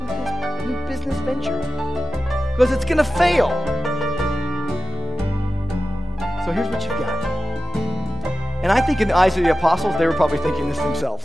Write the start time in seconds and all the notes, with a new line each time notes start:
Already playing: G1
0.07 D3 G3 B3 G4 B4 D5 E5
0.11 G4
0.26 G5
0.42 D5 F#5
0.57 D2 D3 F#4 A4 D5
1.10 E2 D3 A3 D4 F#4 A4 D5
1.45 E5
1.60 D2 D3 A3 D4 F#4 A4 D5
1.65 F#4
1.78 A5
1.95 D4 F#4 E5
2.12 C2 C3 E4 G4 C5
2.26 C#5
2.30 D5
2.62 E3 G3 C4 E4 G4 C5
2.67 E4
2.98 C4 E4
3.10 E4 G#5
3.14 E3 G3 C4 E4 G4 C5 A5
3.31 C5 A5
3.49 C5 E5
3.64 D2 D3 D4 F#4 A4 C5 E5
3.84 A#4 D5
4.01 A#4 D5
4.17 B1 D3 D4 F#4 A#4 D5 A5
4.67 A1 D3 A3 D4 F#4 A4
5.18 G1 G2 D4 G4 B4
5.69 F#2 D4 G4 B4
6.18 G2 D4 G4 B4 F5 G#5 A5
6.37 F5 A5
6.56 G4 E5
6.72 A1 A2 E4 A4 C5 E5
6.90 A#4 D5
7.07 A#4 D5
7.21 A1 E3 A3 C4 E4 A4 C5
7.56 C4 E4
7.73 B1 E3 A3 C4 E4 A4 B4
8.06 C4 E4
8.23 C2 C3 E4 G4 C5
8.72 B2 E4 G4 F#5
8.76 C5 G5
9.11 E5
9.26 C3 E4 G4 C5
9.44 G5
9.76 D2 D3 F#4 A4 D5
9.94 E5
10.11 D5
10.27 D3 A3 D4 F#4 A4 D5
10.45 B4
10.62 D4 F#4
10.77 D3 A3 F#4 A4 D5
10.81 D4 F#4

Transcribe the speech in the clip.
with this new business venture? Because it's going to fail. So here's what you've got. And I think in the eyes of the apostles, they were probably thinking this themselves